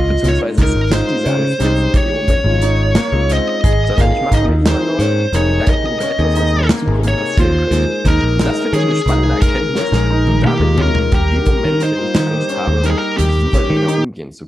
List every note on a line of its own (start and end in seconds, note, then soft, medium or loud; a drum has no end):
0.00 0.16 C#2 medium
0.00 0.37 F4 medium
0.00 0.28 D#5 medium
0.23 0.37 C#2 medium
0.23 0.76 G#3 medium
0.23 0.76 C#4 medium
0.23 0.76 D#4 medium
0.23 0.77 F4 medium
0.23 snare soft
0.23 closed hi-hat medium
0.28 0.37 C#5 medium
0.57 0.71 C#2 medium
0.57 0.82 D#4 medium
0.57 kick medium
0.57 snare soft
0.57 closed hi-hat medium
0.62 0.93 A#4 medium
0.75 1.01 G#1 medium
0.91 1.44 G#3 medium
0.91 1.44 C#4 medium
0.91 1.44 D#4 medium
0.91 1.15 D#4 medium
0.91 1.44 F4 medium
0.91 1.97 C5 medium
0.91 snare loud
0.91 closed hi-hat medium
1.25 1.52 C#3 medium
1.25 1.49 C#4 medium
1.25 closed hi-hat soft
1.58 1.86 C2 medium
1.58 2.24 G#3 medium
1.58 2.25 C#4 medium
1.58 2.25 D#4 medium
1.58 2.06 D#4 medium
1.58 2.25 G4 medium
1.58 snare soft
1.58 closed hi-hat medium
1.94 3.32 C#5 medium
1.94 kick loud
1.94 closed hi-hat medium
2.28 2.51 C#4 medium
2.28 kick medium
2.28 closed hi-hat medium
2.44 2.96 G#1 medium
2.44 2.96 G#3 medium
2.44 2.97 C#4 medium
2.44 2.97 D#4 medium
2.44 2.97 F4 medium
2.62 2.85 D#4 medium
2.62 closed hi-hat medium
2.95 3.19 A#3 medium
2.95 snare loud
2.95 closed hi-hat medium
3.12 3.38 C#2 medium
3.12 3.63 G#3 medium
3.12 3.63 C#4 medium
3.12 3.64 D#4 medium
3.12 3.64 F4 medium
3.29 3.54 C4 medium
3.29 4.01 D#5 medium
3.29 snare soft
3.29 closed hi-hat medium
3.64 3.90 G#1 medium
3.64 4.10 G#4 medium
3.64 kick medium
3.64 closed hi-hat medium
3.98 4.11 G#1 medium
3.98 4.50 A#3 medium
3.98 4.50 C4 medium
3.98 4.50 D#4 medium
3.98 4.50 G#4 medium
3.98 4.34 F5 medium
3.98 kick medium
3.98 snare soft
3.98 closed hi-hat medium
4.31 4.44 G#1 medium
4.31 4.55 D#4 medium
4.31 4.42 D#5 medium
4.31 kick medium
4.31 closed hi-hat medium
4.48 4.74 D#2 medium
4.65 5.17 A#3 medium
4.65 5.17 C4 medium
4.65 5.18 D#4 medium
4.65 4.89 D#4 medium
4.65 5.18 G#4 medium
4.65 5.36 C5 medium
4.65 snare loud
4.65 closed hi-hat medium
4.99 5.25 G#2 medium
4.99 5.23 C#4 medium
4.99 snare soft
4.99 closed hi-hat medium
5.33 5.59 F1 medium
5.33 5.99 C3 medium
5.33 5.98 A#3 medium
5.33 5.99 D#4 medium
5.33 5.80 D#4 medium
5.33 5.99 G#4 medium
5.33 5.70 C#5 medium
5.33 snare soft
5.33 closed hi-hat medium
5.67 6.67 D#5 medium
5.67 kick medium
5.67 closed hi-hat medium
6.00 6.25 C#4 medium
6.00 snare soft
6.00 closed hi-hat medium
6.19 6.70 D#2 medium
6.19 6.71 A#3 medium
6.19 6.71 C4 medium
6.19 6.71 D#4 medium
6.19 6.71 G#4 medium
6.35 6.59 D#4 medium
6.35 closed hi-hat medium
6.69 6.93 A#3 medium
6.69 snare loud
6.69 closed hi-hat medium
6.86 7.13 G#1 medium
6.86 7.37 C3 medium
6.86 7.37 A#3 medium
6.86 7.38 D#4 medium
6.86 7.38 G#4 medium
7.03 7.27 A#3 medium
7.03 closed hi-hat medium
7.08 7.40 C#5 medium
7.37 7.63 D#2 medium
7.37 7.84 F4 medium
7.37 8.09 C5 loud
7.37 kick medium
7.37 closed hi-hat medium
7.70 7.84 D#2 medium
7.70 8.23 G#3 medium
7.70 8.23 A#3 medium
7.70 8.23 D#4 medium
7.70 8.24 G#4 medium
7.70 snare soft
7.70 closed hi-hat medium
8.05 8.18 D#2 medium
8.05 8.29 D#4 medium
8.05 8.74 A#4 medium
8.05 kick medium
8.05 closed hi-hat medium
8.22 8.48 A#1 medium
8.39 8.92 G#3 medium
8.39 8.92 A#3 medium
8.39 8.92 D#4 medium
8.39 8.63 D#4 medium
8.39 8.92 G#4 medium
8.39 snare loud
8.39 closed hi-hat medium
8.73 8.99 D#3 medium
8.73 8.98 C#4 medium
8.73 9.41 G#4 medium
8.73 closed hi-hat medium
9.06 9.33 C2 medium
9.06 9.73 G#3 medium
9.06 9.73 A#3 medium
9.06 9.73 D#4 medium
9.06 9.54 D#4 medium
9.06 9.74 G#4 medium
9.06 closed hi-hat medium
9.41 10.40 A#4 medium
9.41 kick medium
9.41 closed hi-hat medium
9.75 9.99 C#4 medium
9.75 snare soft
9.92 10.44 A#1 medium
9.92 10.45 G#3 medium
9.92 10.45 A#3 medium
9.92 10.45 D#4 medium
9.92 10.46 G#4 medium
9.92 snare medium
10.11 10.33 D#4 medium
10.27 high tom medium
10.44 10.68 A#3 medium
10.44 10.78 G4 medium
10.44 mid tom medium
10.60 10.86 D#2 medium
10.60 11.12 G#3 medium
10.60 11.11 A#3 medium
10.60 11.12 D#4 medium
10.60 11.13 F4 medium
10.78 11.02 C#4 medium
10.78 floor tom medium
10.82 11.14 A#4 medium
10.95 floor tom medium
11.12 11.38 D#2 medium
11.12 11.78 G3 medium
11.12 11.78 A#3 medium
11.12 11.79 D#4 medium
11.12 11.59 G4 medium
11.12 11.79 G4 medium
11.12 11.84 A#4 medium
11.12 kick loud
11.12 closed hi-hat medium
11.46 kick medium
11.46 closed hi-hat medium
11.65 11.90 D#3 medium
11.80 12.04 D#4 medium
11.80 12.88 C5 medium
11.80 closed hi-hat soft
11.98 12.25 G3 medium
11.98 12.25 A#3 medium
11.98 12.25 D#4 medium
11.98 12.25 F4 medium
12.15 12.41 D#3 medium
12.15 12.38 D#4 medium
12.15 snare medium
12.15 closed hi-hat medium
12.32 12.72 G3 medium
12.32 12.72 A#3 medium
12.32 12.72 D#4 medium
12.32 12.72 G4 medium
12.49 12.73 C#4 medium
12.49 closed hi-hat soft
12.67 12.93 D#2 medium
12.83 13.88 G3 medium
12.83 13.89 A#3 medium
12.83 13.30 D#4 medium
12.83 13.89 D#4 medium
12.83 13.89 G4 medium
12.83 12.88 A#4 medium
12.83 closed hi-hat medium
12.91 12.98 G#4 medium
12.99 13.17 A#4 medium
13.18 13.45 D#2 medium
13.18 14.05 G4 medium
13.18 closed hi-hat medium
13.53 13.76 C#4 medium
13.53 kick medium
13.53 snare soft
13.53 closed hi-hat soft
13.70 14.05 D#3 medium
13.88 14.05 D#4 medium
13.88 closed hi-hat medium